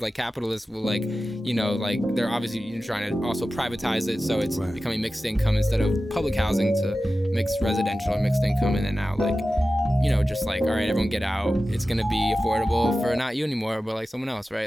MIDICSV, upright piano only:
0, 0, Header, 1, 2, 480
1, 0, Start_track
1, 0, Key_signature, -4, "major"
1, 0, Tempo, 282087
1, 1416, Time_signature, 4, 2, 24, 8
1, 22422, End_track
2, 0, Start_track
2, 0, Title_t, "Upright piano"
2, 0, Program_c, 0, 0
2, 1416, Note_on_c, 0, 53, 37
2, 1421, Note_on_c, 0, 61, 38
2, 1422, Note_on_c, 0, 46, 42
2, 1423, Note_on_c, 0, 56, 40
2, 1434, Note_on_c, 0, 72, 47
2, 2627, Note_off_c, 0, 56, 0
2, 2652, Note_on_c, 0, 56, 38
2, 2658, Note_on_c, 0, 58, 35
2, 2685, Note_on_c, 0, 63, 34
2, 2691, Note_on_c, 0, 73, 45
2, 3269, Note_on_c, 0, 48, 44
2, 3311, Note_on_c, 0, 55, 46
2, 3335, Note_off_c, 0, 56, 0
2, 3336, Note_off_c, 0, 58, 0
2, 3339, Note_off_c, 0, 53, 0
2, 3341, Note_off_c, 0, 46, 0
2, 3341, Note_off_c, 0, 61, 0
2, 3348, Note_off_c, 0, 72, 0
2, 3351, Note_off_c, 0, 63, 0
2, 3354, Note_off_c, 0, 73, 0
2, 3362, Note_on_c, 0, 58, 47
2, 3413, Note_on_c, 0, 63, 45
2, 3461, Note_on_c, 0, 72, 57
2, 5227, Note_off_c, 0, 48, 0
2, 5247, Note_off_c, 0, 55, 0
2, 5270, Note_on_c, 0, 41, 49
2, 5271, Note_off_c, 0, 63, 0
2, 5273, Note_off_c, 0, 58, 0
2, 5277, Note_on_c, 0, 53, 45
2, 5281, Note_on_c, 0, 57, 46
2, 5294, Note_on_c, 0, 67, 61
2, 5297, Note_on_c, 0, 63, 48
2, 5322, Note_off_c, 0, 72, 0
2, 6499, Note_on_c, 0, 55, 39
2, 6508, Note_on_c, 0, 60, 36
2, 6533, Note_on_c, 0, 65, 39
2, 6548, Note_on_c, 0, 69, 43
2, 7112, Note_on_c, 0, 39, 49
2, 7147, Note_on_c, 0, 51, 48
2, 7164, Note_off_c, 0, 53, 0
2, 7180, Note_off_c, 0, 55, 0
2, 7185, Note_off_c, 0, 60, 0
2, 7188, Note_off_c, 0, 41, 0
2, 7190, Note_on_c, 0, 53, 46
2, 7193, Note_off_c, 0, 57, 0
2, 7197, Note_off_c, 0, 65, 0
2, 7199, Note_off_c, 0, 67, 0
2, 7201, Note_off_c, 0, 63, 0
2, 7205, Note_off_c, 0, 69, 0
2, 7230, Note_on_c, 0, 60, 46
2, 7267, Note_on_c, 0, 61, 46
2, 7300, Note_on_c, 0, 67, 56
2, 9069, Note_off_c, 0, 39, 0
2, 9086, Note_off_c, 0, 51, 0
2, 9108, Note_off_c, 0, 53, 0
2, 9128, Note_off_c, 0, 60, 0
2, 9146, Note_off_c, 0, 61, 0
2, 9163, Note_off_c, 0, 67, 0
2, 9869, Note_on_c, 0, 67, 47
2, 9870, Note_on_c, 0, 56, 52
2, 9871, Note_on_c, 0, 60, 50
2, 9873, Note_on_c, 0, 70, 59
2, 10046, Note_off_c, 0, 67, 0
2, 10047, Note_off_c, 0, 56, 0
2, 10047, Note_off_c, 0, 60, 0
2, 10048, Note_off_c, 0, 70, 0
2, 11044, Note_on_c, 0, 55, 54
2, 11059, Note_on_c, 0, 61, 49
2, 11062, Note_on_c, 0, 65, 50
2, 11066, Note_on_c, 0, 70, 56
2, 11288, Note_off_c, 0, 55, 0
2, 11295, Note_off_c, 0, 61, 0
2, 11297, Note_off_c, 0, 65, 0
2, 11299, Note_off_c, 0, 70, 0
2, 12959, Note_on_c, 0, 56, 51
2, 12962, Note_on_c, 0, 67, 45
2, 12969, Note_on_c, 0, 63, 42
2, 12980, Note_on_c, 0, 70, 57
2, 13205, Note_off_c, 0, 56, 0
2, 13207, Note_off_c, 0, 67, 0
2, 13210, Note_off_c, 0, 63, 0
2, 13216, Note_off_c, 0, 70, 0
2, 14661, Note_on_c, 0, 56, 65
2, 14667, Note_on_c, 0, 65, 51
2, 14672, Note_on_c, 0, 71, 68
2, 14674, Note_on_c, 0, 67, 62
2, 14841, Note_off_c, 0, 56, 0
2, 14844, Note_off_c, 0, 65, 0
2, 14846, Note_off_c, 0, 71, 0
2, 14847, Note_off_c, 0, 67, 0
2, 15625, Note_on_c, 0, 56, 68
2, 15642, Note_on_c, 0, 67, 65
2, 15643, Note_on_c, 0, 65, 61
2, 15647, Note_on_c, 0, 71, 80
2, 15802, Note_off_c, 0, 56, 0
2, 15811, Note_off_c, 0, 67, 0
2, 15812, Note_off_c, 0, 65, 0
2, 15813, Note_off_c, 0, 71, 0
2, 18037, Note_on_c, 0, 63, 57
2, 18040, Note_on_c, 0, 58, 54
2, 18050, Note_on_c, 0, 67, 55
2, 18055, Note_on_c, 0, 72, 69
2, 18480, Note_off_c, 0, 63, 0
2, 18482, Note_off_c, 0, 58, 0
2, 18487, Note_off_c, 0, 67, 0
2, 18490, Note_off_c, 0, 72, 0
2, 18512, Note_on_c, 0, 55, 60
2, 18518, Note_on_c, 0, 61, 50
2, 18525, Note_on_c, 0, 65, 50
2, 18539, Note_on_c, 0, 72, 61
2, 18684, Note_off_c, 0, 55, 0
2, 18687, Note_off_c, 0, 61, 0
2, 18691, Note_off_c, 0, 65, 0
2, 18698, Note_off_c, 0, 72, 0
2, 19466, Note_on_c, 0, 55, 62
2, 19475, Note_on_c, 0, 61, 53
2, 19485, Note_on_c, 0, 65, 54
2, 19497, Note_on_c, 0, 72, 69
2, 19640, Note_off_c, 0, 55, 0
2, 19645, Note_off_c, 0, 61, 0
2, 19650, Note_off_c, 0, 65, 0
2, 19656, Note_off_c, 0, 72, 0
2, 21845, Note_on_c, 0, 56, 67
2, 21851, Note_on_c, 0, 60, 61
2, 21864, Note_on_c, 0, 67, 60
2, 21865, Note_on_c, 0, 70, 73
2, 22028, Note_off_c, 0, 56, 0
2, 22032, Note_off_c, 0, 60, 0
2, 22038, Note_off_c, 0, 67, 0
2, 22039, Note_off_c, 0, 70, 0
2, 22422, End_track
0, 0, End_of_file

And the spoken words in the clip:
Like capitalists will, like, you know, like they're obviously trying to also privatize it, so it's Right. becoming mixed income instead of public housing to mixed residential or mixed income, and then now like, you know, just like, all right, everyone get out. It's gonna mm-hmm. be affordable for not you anymore, but like someone else, right?